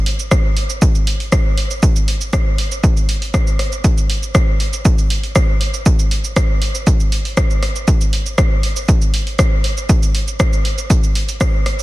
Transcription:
0.06 open hi-hat
0.19 shaker
0.31 kick, cross-stick, shaker
0.57 open hi-hat
0.70 shaker
0.82 kick, shaker
0.95 shaker
1.07 open hi-hat
1.20 open hi-hat
1.32 kick, cross-stick, shaker
1.58 open hi-hat
1.71 shaker
1.83 kick, shaker
1.96 shaker
2.08 open hi-hat
2.21 shaker
2.33 kick, cross-stick, shaker
2.58 open hi-hat
2.72 shaker
2.84 kick, shaker
2.97 shaker
3.09 open hi-hat
3.22 open hi-hat
3.34 kick, cross-stick, shaker
3.47 shaker
3.59 cross-stick, open hi-hat
3.72 shaker
3.84 kick, shaker
3.98 shaker
4.10 open hi-hat
4.23 shaker
4.35 kick, cross-stick, shaker
4.60 open hi-hat
4.73 shaker
4.85 kick, shaker
4.98 shaker
5.10 open hi-hat
5.23 open hi-hat
5.36 kick, cross-stick, shaker
5.61 open hi-hat
5.74 shaker
5.86 kick, shaker
5.99 shaker
6.11 open hi-hat
6.24 shaker
6.36 kick, cross-stick, shaker
6.62 open hi-hat
6.75 shaker
6.87 kick, shaker
7.00 shaker
7.12 open hi-hat
7.25 open hi-hat
7.37 kick, cross-stick, shaker
7.50 shaker
7.63 cross-stick, open hi-hat
7.76 shaker
7.88 kick, shaker
8.01 shaker
8.13 open hi-hat
8.26 shaker
8.38 kick, cross-stick, shaker
8.63 open hi-hat
8.76 shaker
8.88 kick, shaker
9.02 shaker
9.14 open hi-hat
9.27 open hi-hat
9.39 kick, cross-stick, shaker
9.64 open hi-hat
9.77 shaker
9.89 kick, shaker
10.03 shaker
10.15 open hi-hat
10.28 shaker
10.40 kick, cross-stick, shaker
10.53 shaker
10.65 open hi-hat
10.78 shaker
10.90 kick, shaker
11.03 shaker
11.15 open hi-hat
11.29 open hi-hat, shaker
11.41 kick, cross-stick, shaker
11.66 cross-stick, open hi-hat
11.79 shaker

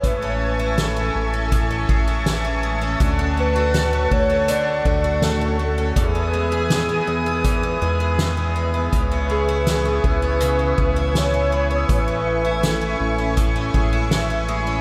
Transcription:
Already playing: E3 G#3 B3 E4 E5
0.03 A1 A2 B4 G#5 A5 C#6, kick, closed hi-hat
0.22 C#4
0.59 E4
0.78 E3 A4, snare, closed hi-hat
0.97 C#4
1.15 A1
1.34 C#4
1.52 A2, kick, closed hi-hat
1.71 C#4
1.89 A1 G#3, kick
2.08 E4
2.26 E3, snare, closed hi-hat
2.45 C#4
2.63 G#3
2.82 C#4
3.00 D2 D3 A4 F#5, kick, closed hi-hat
3.19 C#4
3.37 A3 B4
3.56 F#4
3.74 A3, snare, closed hi-hat
3.93 C#4
4.11 D2 A3 C#5, kick
4.30 C#4
4.48 D3 D5, closed hi-hat
4.85 D2 A3, kick
5.04 F#4
5.22 A3 A4, snare, closed hi-hat
5.41 C#4
5.59 A3
5.78 C#4
5.96 E2 G#4 B4 E5 G#5 D#6, kick, closed hi-hat
6.15 B3
6.33 G#3
6.52 G#4
6.70 D#3, snare, closed hi-hat
6.89 B3
7.07 E2 G#3
7.26 B3
7.44 E2, kick, closed hi-hat
7.63 B3
7.82 E2 G#3
8.00 G#4
8.19 D#3, snare, closed hi-hat
8.37 B3
8.56 G#3
8.74 B3
8.93 C#2 C#3 G#5 C#6, kick, closed hi-hat
9.12 B3
9.30 G#3 G#4 G#5
9.49 E4
9.67 E3, snare, closed hi-hat
9.85 B3
10.04 C#2 G#3 B4, kick
10.22 B3
10.41 C#3, closed hi-hat
10.59 B3
10.78 C#2 G#3, kick
10.96 E4
11.15 E3 C#5, snare, closed hi-hat
11.34 B3
11.52 G#3 B5
11.71 B3
11.76 D#6
11.89 A1 A2 E4 B4, kick, closed hi-hat
12.00 E6
12.08 C#4
12.27 E5
12.45 E4
12.51 G#5
12.63 E3 A4, snare, closed hi-hat
12.81 C#4
13.00 A1
13.18 C#4
13.37 A2, kick, closed hi-hat
13.56 C#4
13.74 A1 G#3, kick
13.93 E4
14.11 E3, snare, closed hi-hat
14.30 C#4
14.48 G#3
14.67 C#4

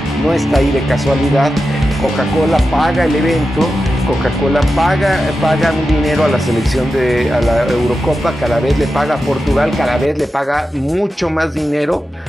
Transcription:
0.02 D2 D3 A3 D4, crash
0.28 A2 A3 D4
0.52 D2 D3 A3 D4, kick, crash
0.79 A3 D4
1.04 D2 D3 A3 D4, crash
1.30 D3 A3 D4
1.56 D2 D3 A3 D4, snare, crash
1.81 D2 D3 A3 D4, kick
2.06 G2 D3 A3 D4, crash
2.34 A3 D4
2.57 C2 C3 G3 C4, kick, crash
2.82 C2 G3 C4
3.08 C2 C3 G3 C4, crash
3.33 C2 G3 C4
3.58 G2 C3 G3 C4, snare, crash
3.83 C2 C3 G3 C4, kick
4.09 C2 C3 G3 C4, crash
4.34 G2 G3 C4
4.60 D2 D3 A3 D4, kick, crash
4.86 A3 D4
5.12 D2 D3 A3 D4, crash
5.38 D3 A3 D4
5.63 D2 D3 A3 D4, snare, crash
5.89 D2 D3 A3 D4, kick
6.03 snare
6.14 F#2 D3 A3 D4, crash
6.40 A3 D4
6.64 D2 D3 A3 D4, kick, open hi-hat
6.91 D2, open hi-hat
7.15 D2 D3 A3 D4, open hi-hat
7.42 D2, kick, open hi-hat
7.65 D2 D3 A3 D4, snare, open hi-hat
7.90 C2 A3 D4, open hi-hat
8.17 D2 D3 A3 D4, open hi-hat
8.46 open hi-hat
8.68 D2 D3 A3 D4, kick, open hi-hat
8.97 open hi-hat
9.20 C3 D3 A3 D4, open hi-hat
9.47 A2, kick, open hi-hat
9.72 D2 D3 A3 D4, snare, open hi-hat
9.98 A3 D4, open hi-hat

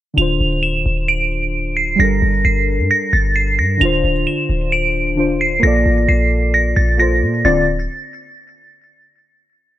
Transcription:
0.14 D1 D3 D4 F7
0.19 F4 C5
0.40 D1
0.63 E7
0.86 D1
1.08 D7
1.77 C7
1.96 G1 G3 D4
2.00 A4 A#4 A#6
2.22 G1
2.45 G1 C7
2.79 G2
2.91 A#6
3.13 G1 A6
3.36 C7
3.59 G2 A#6
3.77 D1 D3 D4 F7
3.82 F4 C5
4.04 D1
4.27 E7
4.49 D1
4.72 D7
5.16 D3 D4 F4 C5
5.41 C7
5.59 A#1 A#3 F4 A#6
5.64 A4 D5
5.86 A1
6.08 A#1 C7
6.54 A#6
6.76 A#1 A6
6.97 A#3 F4 A4 C5 A#6
7.22 A#2
7.45 D1 D3 C4 F4 D5 A6

